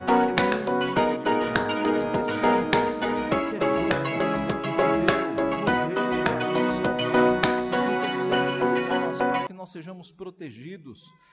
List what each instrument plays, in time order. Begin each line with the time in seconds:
Already playing: analog synth pad C#3 F#3 B3 F#4
0.08 grand piano B3 C#4 F#4 A#4, clean electric guitar C#4 F#4 B4, closed hi-hat
0.22 analog synth bass F#1, muted clean electric guitar stroke
0.37 grand piano B3 C#4 F#4 B4, clean electric guitar C#4 F#4 B4, finger snap, kick, closed hi-hat
0.52 analog synth bass G#1, finger snap, muted clean electric guitar stroke
0.66 analog synth bass E1, grand piano B3 C#4 F#4 B4, muted clean electric guitar stroke, closed hi-hat
0.81 analog synth bass F#1, clean electric guitar C#4 F#4 B4
0.96 analog synth bass G#1, analog synth pad B2 G#3 A#3 D#4, clean electric guitar B3 D#4 A#4, grand piano B3 D#4 G#4 A#4, kick, closed hi-hat, shaker
1.11 shaker
1.25 clean electric guitar B3 D#4 A#4, grand piano B3 D#4 G#4 A#4, closed hi-hat, shaker
1.40 analog synth bass G#1, clean electric guitar B3 D#4 A#4, shaker
1.55 analog synth bass G#2, grand piano B3 D#4 G#4 A#4, finger snap, muted clean electric guitar stroke, kick, closed hi-hat, shaker
1.69 clean electric guitar B3 D#4 A#4, shaker
1.84 clean electric guitar B3 D#4 A#4, grand piano B3 D#4 G#4 A#4, closed hi-hat, shaker
1.99 analog synth bass G#1, muted clean electric guitar stroke, shaker
2.13 analog synth bass G#2, grand piano B3 D#4 G#4 A#4, muted clean electric guitar stroke, kick, closed hi-hat, shaker
2.28 analog synth bass G#2, clean electric guitar B3 D#4 A#4, shaker
2.43 clean electric guitar B3 D#4 A#4, grand piano B3 D#4 G#4 A#4, closed hi-hat, shaker
2.58 analog synth bass G#1, muted clean electric guitar stroke, shaker
2.72 grand piano B3 D#4 G#4 A#4, finger snap, muted clean electric guitar stroke, kick, closed hi-hat, shaker
2.87 analog synth bass A#1, muted clean electric guitar stroke, shaker
3.02 analog synth bass A#1, clean electric guitar B3 D#4 A#4, grand piano B3 D#4 G#4 A#4, closed hi-hat, shaker
3.16 analog synth bass B1, clean electric guitar B3 D#4 A#4, shaker
3.31 analog synth bass C#2, analog synth pad C#3 E3 G#3 E4, grand piano C#4 E4 G#4 C#5, clean electric guitar E4 G#4 C#5, kick, closed hi-hat, shaker
3.47 shaker
3.61 grand piano C#4 E4 G#4 C#5, clean electric guitar E4 G#4 C#5, closed hi-hat, shaker
3.75 analog synth bass C#2, clean electric guitar E4 G#4 C#5, shaker
3.90 analog synth bass C#3, grand piano C#4 E4 G#4 B4, finger snap, muted clean electric guitar stroke, kick, closed hi-hat, shaker
4.05 clean electric guitar E4 G#4 C#5, shaker
4.19 grand piano C#4 E4 G#4 C#5, clean electric guitar E4 G#4 C#5, closed hi-hat, shaker
4.34 analog synth bass C#2, muted clean electric guitar stroke, shaker
4.49 analog synth bass C#3, grand piano C#4 E4 G#4 C#5, muted clean electric guitar stroke, kick, closed hi-hat, shaker
4.64 analog synth bass C#3, clean electric guitar E4 G#4 C#5, shaker
4.78 grand piano C#4 E4 G#4 C#5, clean electric guitar E4 G#4 C#5, closed hi-hat, shaker
4.93 analog synth bass C#2, muted clean electric guitar stroke, shaker
5.08 grand piano C#4 E4 G#4 C#5, clean electric guitar E4 G#4 C#5, finger snap, kick, closed hi-hat, shaker
5.22 muted clean electric guitar stroke, shaker
5.37 analog synth bass A#1, grand piano C#4 E4 G#4 C#5, muted clean electric guitar stroke, closed hi-hat, shaker
5.52 clean electric guitar E4 G#4 C#5, shaker
5.66 analog synth bass B1, analog synth pad D#3 F#3 B3 F#4, grand piano B3 D#4 F#4 B4, clean electric guitar D#4 F#4 B4, kick, closed hi-hat, shaker
5.82 shaker
5.96 grand piano B3 D#4 F#4 B4, clean electric guitar D#4 F#4 B4, closed hi-hat, shaker
6.11 analog synth bass B1, clean electric guitar D#4 F#4 B4, shaker
6.25 analog synth bass B2, grand piano B3 D#4 F#4 A#4, finger snap, muted clean electric guitar stroke, kick, closed hi-hat, shaker
6.40 clean electric guitar D#4 F#4 B4, shaker
6.55 grand piano B3 D#4 F#4 B4, clean electric guitar D#4 F#4 B4, closed hi-hat, shaker
6.70 analog synth bass B1, muted clean electric guitar stroke, shaker
6.84 analog synth bass B2, grand piano B3 D#4 F#4 B4, muted clean electric guitar stroke, kick, closed hi-hat, shaker
6.99 analog synth bass B2, clean electric guitar D#4 F#4 B4, shaker
7.13 grand piano B3 D#4 F#4 B4, clean electric guitar D#4 F#4 B4, closed hi-hat, shaker
7.28 analog synth bass B1, muted clean electric guitar stroke, shaker
7.43 grand piano B3 D#4 F#4 B4, finger snap, muted clean electric guitar stroke, kick, closed hi-hat, shaker
7.58 analog synth bass B1, muted clean electric guitar stroke, shaker
7.72 analog synth bass F#1, analog synth pad C#3, grand piano B3 C#4 F#4 B4, clean electric guitar C#4 F#4 B4, closed hi-hat, shaker
7.87 analog synth bass E1, clean electric guitar C#4 F#4 B4, shaker
8.02 clean electric guitar C#4 F#4 B4
8.31 grand piano B3 C#4 F#4 B4, clean electric guitar C#4 F#4 B4
8.46 clean electric guitar C#4 F#4 B4
8.61 grand piano B3 C#4 F#4 B4, muted clean electric guitar stroke
8.75 clean electric guitar C#4 F#4 B4
8.90 grand piano B3 C#4 F#4 B4, clean electric guitar C#4 F#4 B4
9.05 muted clean electric guitar stroke
9.20 grand piano B3 C#4 F#4 B4, muted clean electric guitar stroke
9.34 clean electric guitar C#4 F#4 B4